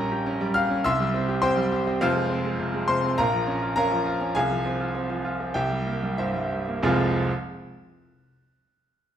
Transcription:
0.00 0.81 A#1 loud
0.00 0.41 G3 medium
0.00 0.21 C#4 medium
0.00 0.51 A#4 loud
0.00 0.51 G5 loud
0.00 0.54 A#5 loud
0.12 0.35 G4 medium
0.26 0.49 C#4 medium
0.41 0.64 G3 medium
0.54 0.78 G4 medium
0.54 0.82 F5 loud
0.54 0.84 F6 loud
0.70 0.84 C#4 medium
0.84 1.98 C2 loud
0.84 1.39 E5 loud
0.84 1.39 C6 loud
0.84 1.43 E6 loud
1.00 1.23 G3 medium
1.14 1.37 C4 medium
1.28 1.51 G4 medium
1.42 1.66 C4 medium
1.42 1.97 C5 loud
1.42 1.97 G5 loud
1.42 2.00 C6 loud
1.57 1.80 G3 medium
1.72 1.95 G4 medium
1.87 2.01 C4 medium
2.01 3.14 F1 medium
2.01 3.15 F2 loud
2.01 2.85 F4 loud
2.01 2.85 C5 loud
2.01 2.88 F5 loud
2.16 2.39 G#3 medium
2.30 2.53 C4 medium
2.45 2.68 G#3 medium
2.60 2.83 C3 medium
2.74 2.97 G#3 medium
2.88 3.12 C3 medium
2.88 3.16 C5 loud
2.88 3.17 C6 loud
3.04 3.18 C4 medium
3.18 4.33 A#1 loud
3.18 3.73 A#4 medium
3.18 3.73 F5 loud
3.18 3.74 A#5 loud
3.33 3.56 F3 medium
3.47 3.71 C#4 medium
3.62 3.86 F4 medium
3.76 4.01 C#4 medium
3.76 4.33 A#4 loud
3.76 4.33 F5 loud
3.76 4.36 A#5 loud
3.92 4.16 F3 medium
4.06 4.30 F4 medium
4.21 4.36 C#4 medium
4.35 5.52 C2 loud
4.35 5.51 G#4 loud
4.35 5.51 F5 loud
4.35 5.55 G#5 loud
4.51 4.75 F3 medium
4.66 4.89 C4 medium
4.80 5.04 F4 medium
4.95 5.19 C4 medium
5.10 5.34 F3 medium
5.25 5.49 F4 medium
5.40 5.56 C4 medium
5.54 6.80 C2 medium
5.54 6.15 G4 medium
5.54 6.15 E5 medium
5.54 6.18 G5 loud
5.71 5.96 G3 medium
5.87 6.12 A#3 medium
6.03 6.29 G3 medium
6.18 6.45 G2 medium
6.18 6.80 E4 medium
6.18 6.80 C5 medium
6.18 6.84 E5 loud
6.35 6.62 G3 medium
6.52 6.78 G2 medium
6.69 6.84 A#3 medium
6.83 7.18 F1 loud
6.83 7.18 C2 loud
6.83 7.18 F3 loud
6.83 7.18 G#3 loud
6.83 7.18 C4 loud
6.83 7.19 F4 loud
6.83 7.18 G#5 medium

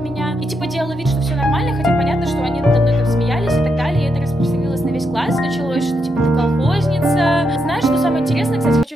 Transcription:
0.00 1.00 B1 soft
0.00 1.05 F#2 soft
0.00 0.17 F#3 soft
0.00 0.43 D#4 soft
0.00 0.17 D#5 medium
0.17 0.86 F#3 soft
0.61 1.03 D#4 soft
1.05 2.65 C#2 soft
1.43 2.11 G#2 soft
1.43 1.85 G#5 medium
1.85 2.52 F3 soft
1.85 2.67 F5 medium
2.26 2.67 D#4 soft
2.64 3.48 A#1 medium
2.64 3.50 D5 medium
3.07 3.47 A#3 soft
3.07 3.47 A#4 soft
3.47 6.13 D#2 soft
3.47 5.71 D#5 medium
3.94 4.66 A#2 soft
4.40 5.11 F3 soft
4.84 5.55 C4 soft
5.28 6.00 F3 soft
5.28 6.14 F5 soft
5.28 6.16 G5 soft
5.35 6.17 C6 soft
5.35 6.19 A#6 soft
5.75 6.19 C4 soft
6.17 8.66 D#2 soft
6.17 7.04 A#3 medium
6.42 6.76 A#4 soft
6.63 6.97 A#2 soft
6.83 7.17 D5 soft
7.02 7.87 D4 medium
7.02 7.38 G5 soft
7.26 7.59 A#5 soft
7.45 7.79 G5 soft
7.65 7.99 A#5 soft
7.83 8.67 C4 medium
7.83 8.20 D5 soft
8.06 8.40 A#4 soft
8.29 8.61 A#2 soft
8.48 8.69 A#4 soft
8.65 8.83 D#2 soft
8.65 8.83 A#3 medium

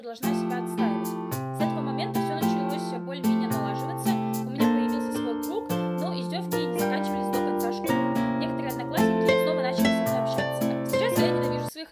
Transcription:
0.23 1.30 F3 medium
0.23 0.73 A3 medium
0.23 0.73 E4 soft
0.23 0.74 G4 medium
0.23 shaker medium
0.50 shaker soft
0.78 1.32 A3 medium
0.78 1.32 E4 medium
0.78 1.32 G4 medium
1.05 shaker medium
1.31 2.38 C3 medium
1.31 shaker medium
1.60 2.10 A3 medium
1.60 2.10 E4 medium
1.60 2.10 G4 medium
1.60 shaker soft
2.14 2.37 A3 medium
2.14 2.38 E4 medium
2.14 2.38 G4 medium
2.14 shaker medium
2.41 3.48 F3 medium
2.41 2.96 A3 medium
2.41 2.96 E4 soft
2.41 2.96 G4 medium
2.41 shaker medium
2.70 shaker soft
3.24 4.01 A3 medium
3.24 4.01 E4 medium
3.24 4.02 G4 medium
3.24 shaker medium
3.50 4.57 C3 medium
3.50 shaker medium
3.79 shaker soft
4.05 4.41 A3 medium
4.05 4.41 E4 medium
4.05 4.41 G4 medium
4.05 shaker soft
4.34 shaker medium
4.58 5.66 A#3 medium
4.58 6.74 D4 soft
4.58 5.10 D4 soft
4.58 5.10 A4 medium
4.58 5.10 C5 medium
4.58 6.75 C5 soft
4.58 shaker medium
4.64 6.77 A5 medium
4.89 shaker soft
5.14 5.50 D4 medium
5.14 5.50 A4 medium
5.14 5.50 C5 medium
5.43 shaker medium
5.69 6.76 F3 medium
5.69 6.47 D4 medium
5.69 6.47 A4 medium
5.69 6.48 C5 medium
5.69 shaker medium
5.98 shaker soft
6.51 7.29 D4 medium
6.51 7.29 F4 medium
6.51 7.29 A#4 medium
6.51 shaker medium
6.76 7.85 G3 medium
6.76 7.84 F4 medium
6.76 7.85 A#4 soft
6.76 shaker medium
6.80 7.86 D5 soft
6.80 7.87 G5 medium
7.07 shaker soft
7.33 7.70 D4 medium
7.33 7.70 F4 medium
7.33 7.70 A#4 medium
7.33 shaker medium
7.60 shaker medium
7.84 8.94 C3 medium
7.84 8.93 E4 medium
7.84 8.94 C5 soft
7.84 shaker medium
7.88 8.11 A#3 medium
7.88 8.11 C#4 medium
7.88 8.11 E4 medium
7.88 8.95 C#5 soft
7.88 8.96 A#5 medium
8.15 8.95 A#3 medium
8.15 8.95 C#4 medium
8.15 8.95 E4 medium
8.15 shaker soft
8.70 shaker medium
8.95 10.03 F3 medium
8.95 9.75 A3 medium
8.95 9.75 C4 soft
8.95 9.75 E4 medium
8.95 11.10 C5 soft
8.95 11.11 E5 soft
8.95 11.12 A5 medium
8.95 shaker medium
9.00 9.27 A4 medium
9.25 9.83 C5 medium
9.25 shaker soft
9.78 10.56 A3 medium
9.78 10.56 C4 medium
9.78 10.56 E4 medium
9.78 shaker medium
9.85 10.38 E5 loud
10.06 11.12 C3 medium
10.06 shaker medium
10.34 shaker soft
10.38 10.92 D5 medium
10.61 10.96 A3 medium
10.61 10.96 C4 medium
10.61 10.96 E4 medium
10.61 shaker medium
10.89 shaker medium
10.93 11.16 C5 medium
11.12 11.69 B2 medium
11.12 11.69 F4 soft
11.12 11.69 B4 soft
11.12 11.69 D5 soft
11.12 shaker medium
11.16 11.69 A3 medium
11.16 11.69 D4 medium
11.16 11.69 F4 medium
11.16 11.68 B4 medium
11.16 11.69 A5 medium
11.43 shaker soft

